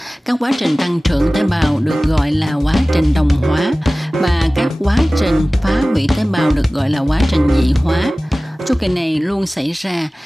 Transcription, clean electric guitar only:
1.05 muted clean electric guitar stroke soft
1.20 1.32 D#4 medium
1.20 1.33 G4 medium
1.20 1.33 C5 medium
1.33 1.46 D#4 medium
1.33 1.46 G4 medium
1.33 1.46 C5 medium
1.47 muted clean electric guitar stroke soft
1.75 muted clean electric guitar stroke soft
1.89 2.05 D#4 medium
1.89 2.03 G4 medium
1.89 2.03 C5 medium
2.04 muted clean electric guitar stroke soft
2.19 muted clean electric guitar stroke soft
2.32 muted clean electric guitar stroke soft
2.61 muted clean electric guitar stroke soft
2.75 muted clean electric guitar stroke soft
2.89 3.00 D#4 medium
2.89 3.01 G4 medium
2.89 3.01 C5 medium
3.02 muted clean electric guitar stroke soft
3.15 muted clean electric guitar stroke soft
3.30 muted clean electric guitar stroke soft
3.43 3.56 F4 medium
3.43 3.56 G4 medium
3.43 3.56 C#5 medium
3.57 3.69 F4 medium
3.57 3.69 G4 medium
3.57 3.70 C#5 medium
3.72 muted clean electric guitar stroke medium
4.00 muted clean electric guitar stroke soft
4.13 4.29 F4 medium
4.13 4.28 G4 medium
4.13 4.26 C#5 medium
4.28 muted clean electric guitar stroke soft
4.43 muted clean electric guitar stroke soft
4.56 4.69 D#4 medium
4.56 4.69 F4 medium
4.56 4.69 C5 medium
4.70 muted clean electric guitar stroke soft
4.84 muted clean electric guitar stroke medium
4.98 muted clean electric guitar stroke soft
5.12 5.25 D#4 medium
5.12 5.25 F4 medium
5.12 5.25 C5 medium
5.26 5.37 D#4 medium
5.26 5.38 F4 medium
5.26 5.38 C5 medium
5.40 muted clean electric guitar stroke soft
5.54 muted clean electric guitar stroke soft
5.67 5.81 D#4 medium
5.67 5.82 G4 medium
5.67 5.82 C5 medium
5.82 5.93 D#4 medium
5.82 5.94 G4 medium
5.82 5.94 C5 medium
5.96 muted clean electric guitar stroke soft
6.24 muted clean electric guitar stroke soft
6.37 6.52 D#4 medium
6.37 6.52 G4 medium
6.37 6.51 C5 medium
6.52 muted clean electric guitar stroke medium
6.65 muted clean electric guitar stroke soft
6.78 muted clean electric guitar stroke medium
7.06 muted clean electric guitar stroke soft
7.20 muted clean electric guitar stroke soft
7.33 7.47 D#4 medium
7.33 7.47 G4 medium
7.33 7.48 C5 medium
7.48 7.60 D#4 medium
7.48 7.60 G4 medium
7.48 7.61 C5 medium
7.63 muted clean electric guitar stroke soft
7.75 muted clean electric guitar stroke soft
7.89 8.01 F4 medium
7.89 8.02 G4 medium
7.89 8.02 C#5 medium
8.02 8.15 F4 soft
8.02 8.15 G4 medium
8.02 8.15 C#5 medium
8.16 muted clean electric guitar stroke soft
8.44 muted clean electric guitar stroke soft
8.59 8.75 F4 medium
8.59 8.73 G4 medium
8.59 8.72 C#5 loud
8.73 muted clean electric guitar stroke soft
8.86 muted clean electric guitar stroke soft
9.00 muted clean electric guitar stroke soft
9.29 muted clean electric guitar stroke soft
9.43 muted clean electric guitar stroke soft
9.56 9.70 D#4 medium
9.56 9.70 G#4 medium
9.56 9.71 C#5 medium
9.71 9.84 D#4 medium
9.71 9.84 G#4 medium
9.71 9.84 C#5 medium

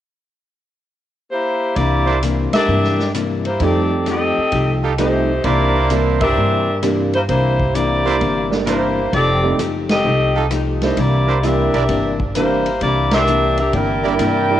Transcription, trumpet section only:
2.07 2.17 D4 medium
2.07 2.17 E4 medium
2.07 2.17 A#4 medium
2.07 2.17 C5 medium
4.83 4.93 D#4 medium
4.83 4.93 F4 medium
4.83 4.93 G4 medium
4.83 4.93 A4 medium
5.44 6.73 D4 medium
5.44 6.73 E4 medium
5.44 6.73 A#4 medium
5.44 6.73 C5 medium
8.05 8.16 D4 medium
8.05 8.16 E4 medium
8.05 8.16 A#4 medium
8.05 8.16 C5 medium
8.66 8.87 D4 medium
8.66 8.87 E4 medium
8.66 8.87 A#4 medium
8.66 8.87 C5 medium
10.35 10.46 D#4 medium
10.35 10.46 F4 medium
10.35 10.46 G4 medium
10.35 10.46 A4 medium
11.27 11.38 D4 medium
11.27 11.38 E4 medium
11.27 11.38 A#4 medium
11.27 11.38 C5 medium
11.74 11.84 D4 medium
11.74 11.84 E4 medium
11.74 11.84 A#4 medium
11.74 11.84 D5 medium
13.12 13.22 D4 medium
13.12 13.22 E4 medium
13.12 13.22 A#4 medium
13.12 13.22 C5 medium
14.04 14.14 D4 medium
14.04 14.14 E4 medium
14.04 14.14 A#4 medium
14.04 14.14 D5 medium

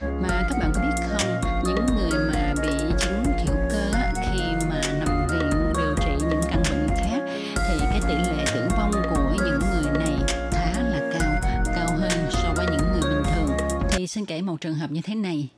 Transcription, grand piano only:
0.00 0.29 F3 loud
0.00 0.06 G#3 medium
0.00 0.31 C#4 medium
0.00 0.30 F4 medium
0.00 0.29 F5 loud
0.06 0.29 G#3 medium
0.29 1.43 F3 loud
0.52 1.65 A#3 medium
0.75 1.64 C#4 medium
0.97 1.41 F4 medium
1.20 2.33 F5 medium
1.43 2.56 F4 medium
1.65 2.55 C#4 medium
1.88 2.32 A#3 medium
2.11 3.24 F3 medium
2.34 3.47 A#3 medium
2.56 3.46 C#4 medium
2.79 3.23 F4 medium
3.02 3.93 F5 loud
3.25 3.93 F4 medium
3.47 3.93 C#4 medium
3.70 3.93 A#3 medium
3.93 5.06 F#3 loud
4.15 5.29 A#3 medium
4.38 5.27 D#4 medium
4.61 5.05 F4 medium
4.84 5.75 F#4 loud
5.06 5.75 F4 loud
5.29 5.74 D#4 medium
5.52 5.74 A#3 medium
5.74 6.88 F3 loud
5.97 7.11 G#3 medium
6.20 7.09 C#4 medium
6.43 6.87 F4 medium
6.65 7.56 F5 loud
6.88 7.56 F4 medium
7.11 7.56 C#4 medium
7.34 7.56 G#3 medium
7.56 8.70 F3 loud
7.79 8.93 A#3 medium
8.02 8.91 C#4 medium
8.25 8.69 F4 medium
8.47 9.61 F5 loud
8.70 9.84 F4 medium
8.93 9.82 C#4 medium
9.15 9.60 A#3 medium
9.38 10.52 F3 medium
9.61 10.75 A#3 medium
9.83 10.73 C#4 medium
10.06 10.50 F4 medium
10.29 11.20 F5 loud
10.52 11.20 F4 medium
10.74 11.20 C#4 medium
10.97 11.20 A#3 medium
11.20 12.34 F#3 loud
11.43 12.56 A#3 medium
11.66 12.55 D#4 medium
11.88 12.32 F4 medium
12.11 13.02 F#4 loud
12.34 13.02 F4 loud
12.56 13.02 D#4 medium
12.79 13.02 A#3 medium
13.02 13.98 F3 loud
13.24 13.98 G#3 medium
13.47 13.98 C#4 medium
13.70 13.98 F4 medium
13.93 13.98 F5 loud

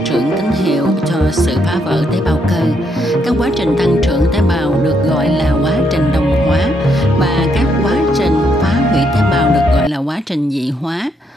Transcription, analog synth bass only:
0.00 0.11 A#2 medium
0.14 0.20 D#3 medium
0.32 0.41 G3 medium
0.50 0.59 D#2 medium
0.85 0.94 G3 medium
1.03 1.12 D#3 loud
1.20 1.26 D#2 medium
1.38 1.47 D#2 loud
1.56 1.70 G2 loud
1.91 2.05 D#3 medium
2.08 2.23 A#2 medium
2.26 2.35 D#2 medium
2.43 2.53 G2 loud
2.61 2.75 A#2 medium
2.96 3.11 A#2 medium
3.14 3.20 C#3 loud
3.32 3.41 C#2 medium
3.67 3.76 F3 medium
3.84 3.94 C#3 loud
4.02 4.08 C#2 medium
4.20 4.29 C#2 medium
4.37 4.52 F2 loud
4.73 4.87 C#3 loud
4.90 5.05 G#2 medium
5.08 5.14 C#3 medium
5.25 5.35 F3 medium
5.43 5.53 C#2 medium
5.79 5.88 F3 medium
5.96 6.06 C#3 loud
6.13 6.19 C#2 medium
6.31 6.41 C#2 medium
6.49 6.63 F2 medium
6.84 6.99 C#3 medium
7.02 7.17 G#2 medium
7.20 7.26 C#3 medium
7.37 7.47 F3 medium
7.55 7.65 C#2 medium
7.90 8.00 F3 medium
8.08 8.18 C#3 medium
8.26 8.32 C#2 loud
8.43 8.53 C#2 loud
8.61 8.75 F2 medium
8.96 9.11 C#3 medium
9.14 9.28 G#2 medium
9.32 9.37 C#3 medium
9.50 9.59 F3 medium
9.67 9.77 C#2 medium

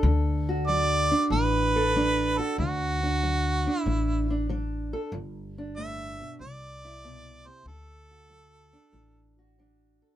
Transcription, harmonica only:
0.67 1.27 D5 loud
1.33 2.39 B4 loud
2.38 2.58 A4 medium
2.59 3.81 F#4 medium
3.81 4.45 E4 medium
5.77 6.36 E5 loud
6.41 7.48 D5 loud
7.47 7.67 C5 medium
7.68 9.53 A4 loud

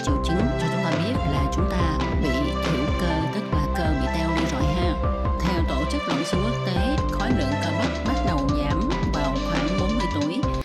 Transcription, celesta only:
0.07 0.26 C5 medium
0.07 0.26 C6 loud
0.29 0.59 G5 medium
0.29 0.59 G6 medium
0.61 0.80 A5 medium
0.61 0.80 A6 medium
0.83 1.13 B5 medium
0.83 1.13 B6 medium
1.15 1.34 C5 medium
1.15 1.33 C6 medium
1.37 1.56 C5 medium
1.37 1.55 C6 medium
1.58 1.77 D5 medium
1.58 1.77 D6 medium
1.80 1.99 C5 medium
1.80 1.98 C6 loud
2.01 2.32 B5 medium
2.01 2.32 B6 medium
2.34 2.53 C5 medium
2.34 2.52 C6 medium
2.55 2.86 D5 medium
2.55 2.86 D6 medium
2.88 3.07 C5 medium
2.88 3.06 C6 medium
3.09 3.28 A5 medium
3.09 3.28 A6 medium
3.53 3.72 C5 medium
3.53 3.71 C6 loud
3.74 4.05 G5 medium
3.74 4.05 G6 medium
4.06 4.25 A5 medium
4.06 4.26 A6 medium
4.28 4.58 B5 medium
4.28 4.59 B6 medium
4.60 4.79 C5 medium
4.60 4.79 C6 medium
4.82 5.01 C5 medium
4.82 5.00 C6 medium
5.03 5.22 D5 medium
5.03 5.22 D6 medium
5.25 5.44 C5 medium
5.25 5.44 C6 loud
5.47 5.77 B5 medium
5.47 5.78 B6 medium
5.79 5.98 C5 medium
5.79 5.98 C6 medium
6.01 6.31 D5 medium
6.01 6.31 D6 medium
6.33 6.74 C5 medium
6.33 6.74 C6 medium
6.76 6.95 G5 medium
6.76 6.95 G6 medium
6.98 7.17 C5 medium
6.98 7.16 C6 loud
7.19 7.50 G5 medium
7.19 7.50 G6 medium
7.52 7.70 A5 medium
7.52 7.71 A6 medium
7.73 8.04 B5 medium
7.73 8.04 B6 medium
8.06 8.25 C5 medium
8.06 8.24 C6 medium
8.28 8.46 C5 medium
8.28 8.46 C6 medium
8.49 8.68 D5 medium
8.49 8.68 D6 medium
8.71 8.90 C5 medium
8.71 8.89 C6 loud
8.92 9.22 B5 medium
8.92 9.23 B6 medium
9.24 9.43 C5 medium
9.24 9.43 C6 medium
9.46 9.77 D5 medium
9.46 9.76 D6 medium
9.79 9.97 C5 medium
9.79 9.97 C6 medium
10.00 10.19 B5 medium
10.00 10.19 B6 medium
10.43 10.62 C5 medium
10.43 10.62 C6 loud

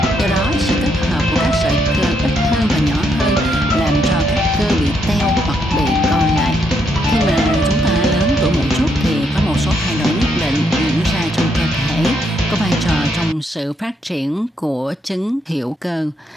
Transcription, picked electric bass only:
0.03 0.18 A1 medium
0.20 0.34 E1 medium
0.36 0.51 A1 medium
0.53 0.68 G2 medium
0.70 0.85 G2 medium
0.86 1.01 A1 medium
1.03 1.18 E2 medium
1.20 1.34 A1 medium
1.36 1.51 A1 medium
1.53 1.68 A1 medium
1.70 1.85 D2 medium
1.86 2.01 D2 medium
2.04 2.18 A2 medium
2.20 2.35 D2 medium
2.36 2.51 D2 loud
2.53 2.68 A2 medium
2.70 2.85 D2 medium
2.87 3.02 A1 medium
3.03 3.18 D2 medium
3.20 3.35 C3 medium
3.37 3.51 C3 medium
3.54 3.68 D2 medium
3.70 3.85 A2 medium
3.87 4.01 D2 medium
4.03 4.18 D2 loud
4.20 4.35 G1 medium
4.37 4.52 A1 medium
4.54 4.68 A1 medium
4.71 4.85 E2 medium
4.87 5.01 A1 loud
5.04 5.18 A1 medium
5.21 5.35 E2 medium
5.37 5.52 A1 medium
5.54 5.69 E1 medium
5.71 5.85 A1 medium
5.88 6.02 G2 medium
6.04 6.18 G2 medium
6.21 6.35 A1 loud
6.37 6.52 E2 medium
6.54 6.69 A1 medium
6.71 6.85 A1 loud
6.88 7.02 C#2 medium
7.05 7.19 D2 medium
7.21 7.36 D2 medium
7.38 7.52 A2 medium
7.54 7.69 D2 medium
7.71 7.85 D2 loud
7.87 8.02 A2 medium
8.04 8.19 D2 loud
8.21 8.35 A1 medium
8.37 8.52 D2 loud
8.54 8.69 C3 medium
8.71 8.86 C3 medium
8.87 9.02 D2 medium
9.04 9.19 A2 medium
9.21 9.36 D2 medium
9.37 9.52 D2 medium
9.54 9.69 D2 medium
9.71 9.87 A1 loud
9.88 10.04 A1 medium
10.05 10.20 A1 medium
10.22 10.37 D#2 loud
10.39 10.54 A1 loud
10.56 10.71 A1 medium
10.73 10.88 C2 loud
10.90 11.04 A1 medium
11.05 11.21 A1 medium
11.23 11.38 A1 medium
11.38 11.54 A1 medium
11.55 11.71 D#2 loud
11.71 11.87 A1 loud
11.89 12.04 A1 medium
12.05 12.21 C2 loud
12.22 12.37 A1 medium
12.39 12.54 A1 loud
12.56 12.71 A1 medium
12.72 12.87 A1 medium
12.89 13.04 D#2 loud
13.05 13.21 A1 loud
13.22 13.33 A1 medium

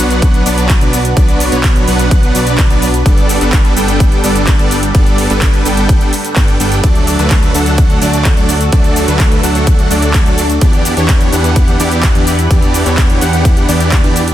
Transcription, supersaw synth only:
0.00 0.43 F#3 medium
0.00 0.43 B3 medium
0.00 0.43 D4 medium
0.00 0.43 B4 medium
0.00 0.43 F#5 loud
0.46 0.78 F#3 loud
0.46 0.78 B3 medium
0.46 0.78 D4 medium
0.46 0.78 B4 medium
0.46 0.78 D5 loud
0.81 0.98 F#3 medium
0.81 0.98 B3 medium
0.81 0.98 D4 medium
0.81 0.98 B4 medium
0.81 0.98 D5 loud
1.17 1.49 F#3 medium
1.17 1.49 B3 medium
1.17 1.49 D4 medium
1.17 1.49 B4 medium
1.17 1.49 D5 loud
1.52 1.85 F#3 loud
1.52 1.85 B3 medium
1.52 1.85 D4 medium
1.52 1.85 B4 medium
1.52 1.85 C#5 loud
1.88 2.32 F#3 loud
1.88 2.32 B3 medium
1.88 2.32 D4 medium
1.88 2.32 B4 medium
1.88 2.32 F#5 loud
2.35 2.67 F#3 loud
2.35 2.67 B3 medium
2.35 2.67 D4 medium
2.35 2.67 B4 loud
2.35 2.67 D5 loud
2.70 2.87 F#3 medium
2.70 2.87 B3 medium
2.70 2.87 D4 medium
2.70 2.87 B4 medium
2.70 2.87 D5 loud
3.06 3.38 G3 medium
3.06 3.38 B3 medium
3.06 3.38 D4 medium
3.06 3.38 A4 medium
3.06 3.38 D5 loud
3.41 3.74 G3 loud
3.41 3.74 B3 medium
3.41 3.74 D4 medium
3.41 3.74 A4 medium
3.41 3.74 B4 loud
3.77 4.21 G3 loud
3.77 4.21 B3 medium
3.77 4.21 D4 medium
3.77 4.21 A4 medium
3.77 4.21 G5 loud
4.24 4.56 G3 loud
4.24 4.56 B3 loud
4.24 4.56 D4 medium
4.24 4.57 A4 medium
4.24 4.56 D5 loud
4.59 4.76 G3 medium
4.59 4.76 B3 medium
4.59 4.76 D4 medium
4.59 4.76 A4 medium
4.59 4.76 D5 loud
4.95 5.27 G3 medium
4.95 5.27 B3 medium
4.95 5.27 D4 medium
4.95 5.27 A4 medium
4.95 5.27 D5 loud
5.30 5.63 G3 loud
5.30 5.63 B3 medium
5.30 5.63 D4 medium
5.30 5.63 A4 medium
5.30 5.63 B4 loud
5.65 6.10 G3 loud
5.65 6.10 B3 medium
5.65 6.10 D4 medium
5.65 6.10 A4 medium
5.65 6.10 G5 loud
6.36 6.53 G3 loud
6.36 6.53 B3 medium
6.36 6.53 D4 loud
6.36 6.53 A4 medium
6.36 6.53 G5 loud
6.60 6.77 G3 medium
6.60 6.77 B3 medium
6.60 6.77 D4 medium
6.60 6.77 A4 medium
6.60 6.77 G5 medium
6.84 7.16 F#3 medium
6.84 7.16 A3 medium
6.84 7.16 D4 medium
6.84 7.16 A4 medium
6.84 7.16 D5 medium
7.19 7.52 F#3 loud
7.19 7.52 A3 medium
7.19 7.52 D4 medium
7.19 7.52 A4 medium
7.19 7.52 B4 loud
7.55 7.99 F#3 loud
7.55 7.99 A3 medium
7.55 7.99 D4 medium
7.55 7.99 A4 medium
7.55 7.99 F#5 loud
8.02 8.34 F#3 loud
8.02 8.34 A3 medium
8.02 8.34 D4 medium
8.02 8.34 A4 medium
8.02 8.34 D5 loud
8.37 8.54 F#3 medium
8.37 8.54 A3 medium
8.37 8.54 D4 medium
8.37 8.54 A4 medium
8.37 8.54 D5 loud
8.73 9.05 F#3 medium
8.73 9.05 A3 medium
8.73 9.05 D4 medium
8.73 9.05 A4 medium
8.73 9.05 D5 medium
9.08 9.41 F#3 loud
9.08 9.41 A3 medium
9.08 9.41 D4 medium
9.08 9.41 A4 loud
9.08 9.41 B4 loud
9.43 9.88 F#3 loud
9.43 9.88 A3 medium
9.43 9.88 D4 medium
9.43 9.88 A4 medium
9.43 9.88 F#5 loud
9.91 10.23 F#3 loud
9.91 10.23 A3 loud
9.91 10.23 D4 medium
9.91 10.23 A4 medium
9.91 10.23 D5 loud
10.26 10.43 F#3 medium
10.26 10.43 A3 medium
10.26 10.43 D4 medium
10.26 10.43 A4 medium
10.26 10.43 D5 loud
10.61 10.94 E3 medium
10.61 10.94 B3 medium
10.61 10.94 D4 medium
10.61 10.94 G4 medium
10.61 10.94 D5 medium
10.97 11.30 E3 loud
10.97 11.30 B3 medium
10.97 11.30 D4 medium
10.97 11.30 G4 medium
10.97 11.30 C#5 loud
11.32 11.77 E3 loud
11.32 11.77 B3 medium
11.32 11.77 D4 medium
11.32 11.77 G4 medium
11.32 11.77 F#5 loud
11.80 12.12 E3 loud
11.80 12.12 B3 medium
11.80 12.12 D4 loud
11.80 12.12 G4 medium
11.80 12.12 D5 loud
12.15 12.32 E3 medium
12.15 12.32 B3 medium
12.15 12.32 D4 medium
12.15 12.32 G4 medium
12.15 12.32 D5 loud
12.51 12.83 E3 medium
12.51 12.83 B3 medium
12.51 12.83 D4 medium
12.51 12.83 G4 medium
12.51 12.83 D5 loud
12.86 13.19 E3 loud
12.86 13.19 B3 medium
12.86 13.19 D4 medium
12.86 13.19 G4 medium
12.86 13.19 C#5 loud
13.21 13.66 E3 loud
13.21 13.66 B3 medium
13.21 13.66 D4 medium
13.21 13.66 G4 medium
13.21 13.66 F#5 loud
13.69 14.01 E3 loud
13.69 14.01 B3 loud
13.69 14.01 D4 medium
13.69 14.01 G4 medium
13.69 14.01 D5 loud
14.04 14.21 E3 medium
14.04 14.21 B3 medium
14.04 14.21 D4 medium
14.04 14.21 G4 medium
14.04 14.21 D5 loud

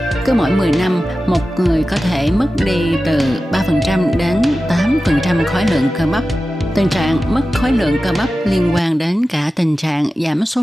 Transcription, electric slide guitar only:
0.00 0.14 C5 medium
0.15 0.45 A#4 medium
0.47 1.02 A4 medium
2.62 2.92 B4 medium
2.93 3.55 C#5 medium
3.54 4.78 E5 loud
4.79 5.09 D5 medium
5.09 5.39 C#5 medium
5.39 5.96 B4 medium
7.55 7.83 A4 medium
7.87 8.43 A#4 medium

